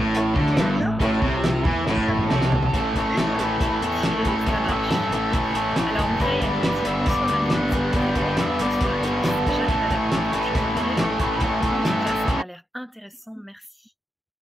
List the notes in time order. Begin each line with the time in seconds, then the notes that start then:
Already playing: A1 A2
0.15 E4 A4 C#5, closed hi-hat
0.35 D2 D3, kick
0.47 snare
0.56 G1 G2 E4 A4 E5, snare, closed hi-hat
0.79 A1 A2
1.00 A1 A2 E4 A4 C#5, kick, closed hi-hat
1.22 C2 C3, kick
1.44 E4 A4 E5, snare, closed hi-hat
1.65 E2 E3, kick
1.86 A1 A2 E4 A4 C#5, snare
1.97 kick
2.08 mid tom
2.18 mid tom
2.29 C2 C3 E4 A4, snare
2.33 C#5
2.41 snare
2.52 floor tom
2.63 floor tom
2.73 A1 A2 E3 A3 C#4 E4 A4, kick, closed hi-hat
2.95 A1 A2 E3 A3 C#4 E4 A4 C#5, kick, closed hi-hat
3.16 A1 A2 E3 A3 C#4 E4 A4, snare, closed hi-hat
3.38 A1 A2 E3 A3 C#4 E4 A4 B4, closed hi-hat
3.60 A1 A2 E3 A3 C#4 E4 A4, kick, closed hi-hat
3.81 E2 A2 E3 A3 C#4 E4 A4 C#5, closed hi-hat
4.03 A1 A2 E3 A3 C#4 E4 A4, snare, closed hi-hat
4.25 A1 A2 E3 A3 C#4 E4 A4 B4, kick, closed hi-hat
4.46 A1 A2 E3 A3 C#4 E4 A4 C#5, kick, closed hi-hat
4.69 A1 A2 E3 A3 C#4 E4 A4 E5, kick, closed hi-hat
4.89 G2 A2 E3 A3 C#4 E4 A4, snare, closed hi-hat
4.94 E5
5.09 A1 A2 E3 A3 C#4, closed hi-hat
5.13 E4 A4
5.32 A1 A2 E3 A3 C#4 E4 A4, kick, closed hi-hat
5.38 C#5
5.53 A1 A2 E3 A3 C#4 E4 A4, closed hi-hat
5.75 A1 A2 E3 A3 C#4 E4 A4, snare, closed hi-hat
5.98 F#1 A2 E3 A3 C#4 E4 A4, kick, closed hi-hat
6.19 G1 G2 D3 G3 B3 D4 B4, kick, closed hi-hat
6.41 G1 G2 D3 G3 B3 D4 B4, kick, closed hi-hat
6.45 B4
6.61 G1 G2 D3 G3 B3 D4 B4, snare, closed hi-hat
6.67 B4
6.84 G1 G2 D3 G3 B3 D4 B4 E5, closed hi-hat
7.05 G1 G2 D3 G3 B3 D4 B4, kick, closed hi-hat
7.09 D5
7.28 D2 G2 D3 G3 B3 D4 B4, closed hi-hat
7.50 G1 G2 D3 G3 B3 D4 B4 F#5, snare, closed hi-hat
7.70 G1 G2 D3 G3 B3 D4, kick, closed hi-hat
7.74 B4
7.93 G1 G2 D3 G3 B3 D4 B4 G5, kick, closed hi-hat
8.14 G1 G2 D3 G3 B3 D4 B4, kick, closed hi-hat
8.37 E2 G2 D3 G3 B3 D4 B4 E5, snare, closed hi-hat
8.59 G1 G2 D3 G3 B3 D4 B4 D5, closed hi-hat
8.81 G1 G2 D3 G3 B3 D4 B4, kick, closed hi-hat
8.86 C#5
9.01 G1 G2 D3 G3 D4, closed hi-hat
9.05 B3 B4
9.24 G1 G2 D3 G3 B3 D4 B4, snare, closed hi-hat
9.29 A4
9.46 G#1 G2 D3 G3 B3 D4 B4, kick, closed hi-hat
9.67 A1 A2 E3 A3 C#4 E4 A4, kick, closed hi-hat
9.72 A4
9.89 A1 A2 E3 A3 C#4 E4 A4, kick, closed hi-hat
9.93 C#5
10.10 A1 A2 E3 A3 C#4 E4 A4, snare, closed hi-hat
10.32 A1 A2 E3 A3 C#4 E4 A4, closed hi-hat
10.38 B4
10.52 A1 A2 E3 A3 C#4 E4 A4, kick, closed hi-hat
10.75 E2 A2 E3 A3 C#4 E4 A4, closed hi-hat
10.80 C#5
10.97 A1 A2 E3 A3 C#4 E4 A4, snare, closed hi-hat
11.18 A1 A2 E3 A3 C#4 E4 A4, kick, closed hi-hat
11.23 B4
11.37 A2 A3 C#4 B4, closed hi-hat
11.41 A1 E3 E4 A4 C#5, kick
11.61 A1 A2 E3 A3 C#4 E4 A4, kick, closed hi-hat
11.68 E5
11.83 G2 A2 E3 A3 C#4 E4 A4, snare, closed hi-hat
11.88 E5
12.05 A1 A2 E3 A3 C#4 E4 A4, snare, closed hi-hat
12.26 A1 A2 E3 A3 C#4 E4 A4, kick, closed hi-hat
12.30 C#5